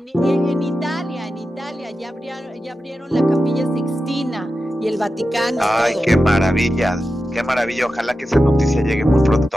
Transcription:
0.14 F3 A#3 C4
0.20 D4 G4
3.11 E3 A#3 C4
3.17 D4 G4
5.20 A#4
5.37 C5
5.57 E5
5.74 D5
5.94 C5
6.07 F3 A#3 C4
6.11 F1 D#4 G4
8.31 C#2 E3 B3 C#4 D#4 G#4
9.04 C2 D#3 A#3 C4
9.09 D4 G4

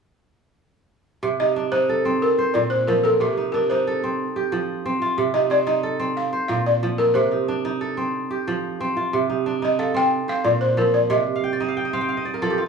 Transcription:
1.23 C3
1.40 D#4 D#5
1.56 D4
1.72 D#4 C5
1.89 A4
2.05 C4
2.22 A#4
2.38 C5
2.54 A#2 D5
2.70 C5
2.87 F3 A#4
3.04 A4 A#4
3.20 C3 G4
3.37 D#4
3.52 D4 A#4
3.70 D#4 C5
3.87 A4
4.04 C4
4.36 G4
4.52 F3
4.86 C4
5.02 F4
5.18 C3
5.34 D#4 D#5
5.50 C4 D5
5.67 D#4 D#5
5.83 A4
6.00 C4
6.17 F5
6.33 C5
6.48 A#2 F5
6.66 D5
6.83 F3
6.98 A#4
7.14 C3 C5
7.31 D#4
7.48 D4
7.65 D#4
7.81 A4
7.97 C4
8.31 G4
8.48 F3
8.80 C4
8.97 F4
9.13 C3
9.30 D#4
9.46 D4
9.62 D#4 D#5
9.79 A4 F5
9.94 C4 G5
10.28 C5 F5
10.44 A#2 D5
10.61 C5
10.77 F3 A#4
10.94 D5
11.10 C3 D#5
11.36 F5
11.44 G5
11.53 D5
11.60 D#4 D#5
11.68 F5
11.77 G5
11.85 D#5
11.93 C4 F5
12.01 G5
12.09 F5
12.17 D#5
12.25 D5
12.34 A#4
12.42 F3 A4
12.50 G4
12.58 F4

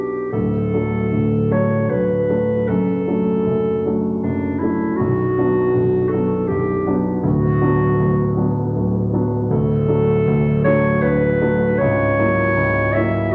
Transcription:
Already playing: B1 F#3 B3 D4 G4
0.32 D1 D2 A4
0.74 F#3 A3 D4
1.12 D1 D2
1.51 F#3 A3 D4 C#5
1.89 D1 D2 B4
2.29 F#3 A3 D4
2.68 F#1 F#2 A4
3.07 F#3 A3 D4
3.46 F#1 F#2
3.86 F#3 A3 D4
4.22 F#1 F#2 D4
4.59 F#3 A3 E4
4.64 D4
4.96 B0 B1 F#4
5.38 F#3 B3 D4
5.75 B0 B1
6.09 A4
6.13 F#3 B3 D4
6.48 B0 B1 G4
6.87 F#3 B3 D4
7.23 D1 D2 F#4
7.62 F#3 B3 D4
7.99 D1 D2
8.37 F#3 B3 D4
8.76 D1 D2
9.13 F#3 B3 D4
9.50 D1 D2 A4
9.88 F#3 A3 D4
10.27 D1 D2
10.64 F#3 A3 D4 C#5
11.02 D1 D2 B4
11.42 F#3 A3 D4
11.78 C#1 C#2 C#5
12.19 F#3 A#3 E4
12.56 C#1 C#2
12.93 F#3 A#3 E5
12.97 E4

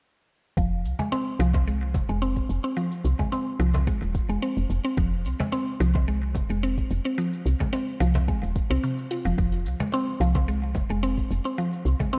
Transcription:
0.57 F1 F3, kick, shaker
0.84 C2, shaker
0.99 G#3, cajon bass, cajon slap, shaker
1.12 C4, cajon slap, shaker
1.39 C2 F3, shaker
1.54 cajon bass, kick, cajon slap, shaker
1.67 G#3, shaker
1.94 D#1, cajon bass, kick, shaker
2.09 F1 G#3, shaker
2.22 C4, shaker
2.36 kick, cajon slap, shaker
2.49 F1, shaker
2.64 C4, shaker
2.77 F3, shaker
2.92 shaker
3.05 C2, shaker
3.19 G#3, kick, cajon bass, shaker
3.32 C4, cajon slap, shaker
3.60 C2 F3, shaker
3.74 cajon bass, cajon slap, shaker
3.87 G#3, kick, shaker
4.02 D#1, shaker
4.15 kick, shaker
4.29 F1 G#3, shaker
4.42 C4, shaker
4.57 F1, shaker
4.70 F1, shaker
4.85 C4, shaker
4.98 F1 F3, kick, shaker
5.25 C2, shaker
5.40 G#3, cajon bass, cajon slap, shaker
5.52 C4, cajon slap, shaker
5.80 C2 F3, shaker
5.95 kick, cajon bass, cajon slap, shaker
6.08 G#3, shaker
6.35 D#1, cajon bass, kick, shaker
6.50 F1 G#3, shaker
6.63 C4, shaker
6.78 kick, cajon slap, shaker
6.90 F1, shaker
7.05 C4, shaker
7.18 F3, shaker
7.33 shaker
7.46 C2, shaker
7.60 G#3, kick, cajon bass, cajon slap, shaker
7.73 C4, cajon slap, shaker
8.00 C2 F3, shaker
8.15 cajon bass, cajon slap, shaker
8.28 G#3, kick, shaker
8.43 D#1, shaker
8.56 kick, shaker
8.70 C2 C4, shaker
8.83 C3, shaker
8.98 shaker
9.11 F4, shaker
9.25 F1 F3, shaker
9.38 F1 F3, kick, shaker
9.66 C2, shaker
9.80 G#3, cajon bass, cajon slap, shaker
9.92 C4, cajon slap, shaker
10.20 C2 F3, shaker
10.35 kick, cajon bass, cajon slap, shaker
10.48 G#3, shaker
10.75 D#1, cajon bass, kick, shaker
10.90 F1 G#3, shaker
11.03 C4, shaker
11.17 kick, cajon slap, shaker
11.31 F1, shaker
11.45 C4, shaker
11.58 F3, shaker
11.73 shaker
11.85 C2, shaker
12.00 G#3, cajon bass, kick, shaker
12.13 C4, cajon slap, shaker

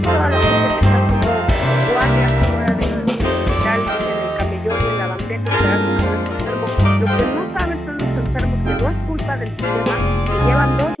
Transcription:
0.02 F2 F3 G3 A3 C4 D#4 F4 G4 A4 C5 F5, ride
0.30 A3 C4 D#4 G4 A4 D#5
0.42 A2 F3 A3 D#4 G4, hi-hat pedal, ride
0.70 muted upright bass stroke, ride
0.81 G2 D#3 F3 A3 C4 D#4 G4 C5, snare, ride
1.08 C4 D#4 G4 A4 C5 G5, kick
1.21 F2 F3 A3 C4 D#4 F4 G4 A4 C5 F5, hi-hat pedal, ride
1.46 G3 A#3 D4 E4 G4 A#4 E5, kick, crash
1.60 C3 E3 A#3 D4 E4 C5
1.88 muted upright bass stroke
1.99 C2 C3 E3 A#3 D4, hi-hat pedal, ride
2.28 ride
2.38 E2 C3 E3 A#3 D4, snare
2.68 high tom
2.78 D2 C3 E3 A#3 D4, snare, hi-hat pedal
3.07 snare
3.19 F2 F3 G3 A3 C4 D#4 F4 G4 C5, kick, crash
3.23 A3 D#4
3.47 C4 G4 A4 D5, kick, crash
3.58 G2 F3 A3 D#4 G4, hi-hat pedal
3.86 C4 G4 A4 D#5 F5 G5, muted upright bass stroke, ride
3.99 D#2 F3 A3 D#4 G4, ride
4.39 F2 F3 A3 D#4 G4, hi-hat pedal, ride
4.70 C4 F4 G#4 D5
4.79 A#2 G#3 C4 D4, ride
5.19 G#2 A#2 G#3 C4 D4, hi-hat pedal, ride
5.45 A#4 C5 D5 G#5, ride
5.51 D4 F4 G#4 A#4
5.59 G2 A#2 G#3 A3 B3 C4 C#4 D4 D#4 F#4, ride
5.85 G#3 A#3 C4 D4 F4
5.98 F2 A#2 G#3 C4 D4, hi-hat pedal, ride
6.03 G#3 D4 F4 C5
6.26 G#3 F4, ride
6.30 D4 A#4
6.38 A2 F3 A3 D#4 G4, ride
6.44 A3 D#4 G4 C5
6.67 snare, ride
6.78 G2 F3 A3 D#4 G4, hi-hat pedal, ride
6.83 A#3 D#4 G4 D5
7.05 A4 C5 D#5 F5 G5, ride
7.10 A3 D#4 G4
7.18 D#2 F3 G3 A3 C4 D#4 F4, ride
7.22 G4
7.58 D2 F3 A3 D#4 G4, hi-hat pedal, ride
7.98 C2 F3 G3 A3 C4 D#4 F4 G4, ride
8.26 kick
8.37 F1 F3 A3 D#4 G4, hi-hat pedal, ride
8.65 G3 A3 C4 D#4 F4 A4 D#5 F5 G5
8.78 G1 F3 A3 D#4 G4, ride
9.18 A1 F3 A3 D#4 G4, hi-hat pedal, ride
9.46 ride
9.58 A#1 A#2 G#3 C4 D4 F4 C5, ride
9.86 C4 F4 G#4 D5, snare, ride
9.98 F1 A#2 G#3 C4 D4, hi-hat pedal
10.26 C4 F4 G#4 D#5, ride
10.38 C2 A#2 D3 G#3 A#3 C4 F4 A#4 C5 F5 G#5
10.42 D4
10.79 D2 A#2 G#3 C4 D4, hi-hat pedal, ride

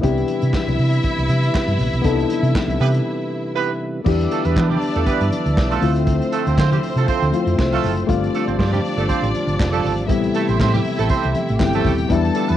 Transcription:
Already playing: C3 E3 E4
0.01 C2 G3 B3 D4 E4 G4 E5, kick, closed hi-hat
0.18 closed hi-hat, muted conga
0.28 closed hi-hat, high conga
0.42 C3, closed hi-hat
0.53 kick, snare, clap, high conga
0.68 C2, closed hi-hat, muted conga, high conga, low conga
0.78 C3, open hi-hat
0.93 closed hi-hat
1.03 kick, closed hi-hat
1.18 C2, closed hi-hat, muted conga
1.29 C3, closed hi-hat, high conga
1.43 closed hi-hat
1.54 kick, snare, clap, muted conga
1.67 G2, closed hi-hat, muted conga, high conga
1.79 A#1, snare, open hi-hat, low conga
1.93 B1, closed hi-hat
2.02 C2 B3 D4 D#4 A4, kick, closed hi-hat
2.10 E4
2.19 closed hi-hat, muted conga
2.30 closed hi-hat, high conga
2.43 C3, closed hi-hat
2.55 kick, snare, clap, high conga
2.68 C2, closed hi-hat, high conga, low conga
2.80 C3 B3 E4 G4 B4, open hi-hat
2.94 closed hi-hat
3.56 B3 E4 G4 B4
4.04 E2 D3 E3 G3 B3 D4 E4 G4 D5 E5, kick, crash
4.21 closed hi-hat
4.31 A3 D4 F4 A4, closed hi-hat
4.45 E2 B3 E4 G4 B4, closed hi-hat
4.56 E3 B3 E4 G4 B4, kick, snare, clap, muted conga, high conga
4.70 G3 D4 E4 G4, closed hi-hat, muted conga, high conga, low conga
4.82 open hi-hat
4.95 E2 A3 D4 F4 A4, closed hi-hat
5.06 B3 E4 G4 B4, kick, closed hi-hat
5.21 G2, closed hi-hat
5.31 closed hi-hat, high conga
5.46 D2, closed hi-hat
5.57 B1, kick, snare, clap, muted conga
5.70 A3 F4 A4, closed hi-hat, high conga
5.80 D2 F3 A3 C4 E4 F4 C5, open hi-hat, low conga
5.96 closed hi-hat
6.07 kick, closed hi-hat, muted conga
6.22 closed hi-hat, muted conga
6.32 A3 F4 A4, closed hi-hat
6.47 D2 C4 F4 A4 C5, closed hi-hat
6.57 D3 C4 F4 A4 C5, kick, snare, clap, muted conga, high conga
6.72 G3 C4 E4 G4, closed hi-hat, muted conga, high conga, low conga
6.83 open hi-hat
6.96 C3 A3 F4 A4, closed hi-hat
7.08 C4 F4 A4 C5, kick, closed hi-hat, muted conga
7.22 D2, closed hi-hat
7.32 A3 C4 E4 F4, closed hi-hat, high conga
7.46 F2, closed hi-hat
7.59 C2, kick, snare, clap
7.72 A3 F4 A4, closed hi-hat, high conga
7.84 F#1, snare, open hi-hat, low conga
7.98 closed hi-hat
8.07 G1 G3 A3 B3 D4 F4 D5, kick, closed hi-hat, muted conga
8.14 C4
8.23 closed hi-hat, muted conga
8.34 A3 D4 F4 A4, closed hi-hat
8.48 G1 C4 F4 G4 C5, closed hi-hat
8.59 G2 C4 F4 G4 C5, kick, snare, clap, high conga
8.73 G3 C4 D4 G4, closed hi-hat, muted conga, high conga, low conga
8.85 open hi-hat
8.97 G1 A3 D4 F4 A4, closed hi-hat
9.09 C4 F4 G4 C5, kick, closed hi-hat, muted conga
9.22 A1, closed hi-hat, muted conga
9.35 closed hi-hat, high conga
9.47 G1, closed hi-hat
9.60 F1, kick, snare, clap
9.73 A3 D4 F4 A4, closed hi-hat, high conga
9.84 G#1, snare, open hi-hat, low conga
9.98 closed hi-hat
10.07 A1 C3 E3 G3 A3 B3 C4 E4 G4 E5, kick, closed hi-hat
10.24 closed hi-hat, muted conga
10.34 A3 C4 E4 A4, closed hi-hat
10.48 A1 C4 G4 A4 C5, closed hi-hat
10.59 A2 C4 G4 A4 C5, kick, snare, clap, muted conga, high conga
10.74 G3 C4 E4 G4, closed hi-hat, muted conga, high conga, low conga
10.84 open hi-hat
10.99 A1 A3 C4 E4 A4, closed hi-hat
11.09 C4 G4 A4 C5, kick, closed hi-hat, muted conga
11.23 C2, closed hi-hat
11.35 closed hi-hat, high conga
11.48 A1, closed hi-hat
11.59 G1 G3 B3 C4 E4 G4 G5, kick, snare, clap
11.73 A3 C4 E4 A4, closed hi-hat, muted conga, high conga
11.84 D#1, kick, snare, open hi-hat, low conga
11.98 closed hi-hat
12.08 E2 D3 F#3 B3 D4 E4 A4 A5, kick, closed hi-hat
12.14 G3
12.24 closed hi-hat, muted conga
12.34 A3 D4 F4 A4, closed hi-hat
12.48 E2 B3 E4 G4 B4, closed hi-hat

